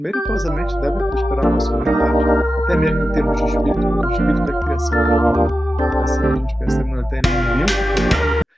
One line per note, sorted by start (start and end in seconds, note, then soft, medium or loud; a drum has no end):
0.14 0.45 G4 medium
0.25 1.09 G1 medium
0.48 0.56 E4 medium
0.57 1.01 F4 medium
1.00 1.85 G4 medium
1.12 1.82 A#1 medium
1.42 1.55 F3 soft
1.42 1.83 A#3 soft
1.42 1.56 A#3 soft
1.42 1.83 D4 soft
1.42 1.56 D4 medium
1.42 1.84 F4 soft
1.42 1.84 A4 medium
1.85 1.93 A#1 soft
1.85 1.99 G3 soft
1.85 2.41 A#3 medium
1.85 1.99 A#3 soft
1.85 2.41 D4 medium
1.85 2.41 D#4 medium
1.85 1.99 D#4 medium
1.85 2.42 G4 medium
1.85 3.57 A#4 medium
2.00 2.84 C2 medium
2.73 3.28 G3 soft
2.73 3.29 A#3 medium
2.73 3.29 D#4 soft
2.87 3.71 G1 medium
3.16 3.72 A#3 medium
3.16 3.72 D4 soft
3.16 3.72 D#4 soft
3.16 3.59 G4 medium
3.60 4.01 G4 medium
3.74 4.44 G1 medium
3.74 4.02 F3 soft
3.74 4.02 A#3 soft
3.74 4.03 D4 soft
4.03 4.45 F4 medium
4.18 4.45 F3 medium
4.18 4.46 A#3 medium
4.18 4.46 D4 medium
4.47 4.61 F#1 medium
4.47 4.91 F4 medium
4.62 5.31 D2 medium
4.92 5.47 A#3 medium
4.92 5.47 D4 soft
4.92 5.47 F4 medium
4.92 5.04 A4 medium
5.05 5.19 A4 medium
5.34 5.49 D#2 medium
5.34 5.78 G4 medium
5.49 5.90 D2 medium
5.79 6.34 C4 medium
5.79 6.34 D4 medium
5.79 6.34 G4 medium
5.79 6.34 A4 medium
5.92 6.34 C2 medium
6.23 6.36 D3 soft
6.23 6.36 A3 soft
6.23 6.36 C4 soft
6.23 6.36 G4 medium
6.36 7.20 A1 medium
6.67 6.80 D3 medium
6.67 6.80 A3 medium
6.67 6.80 C4 medium
6.67 6.80 G4 medium
7.24 8.07 G1 medium
7.24 7.65 F4 medium
7.24 kick soft
7.24 ride medium
7.67 8.14 G4 medium
7.67 hi-hat pedal medium
7.67 ride medium
7.97 8.10 F3 soft
7.97 8.11 A#3 soft
7.97 8.11 D4 soft
7.97 ride soft
8.11 8.42 D2 medium
8.11 8.42 A#4 loud
8.11 kick soft
8.11 ride medium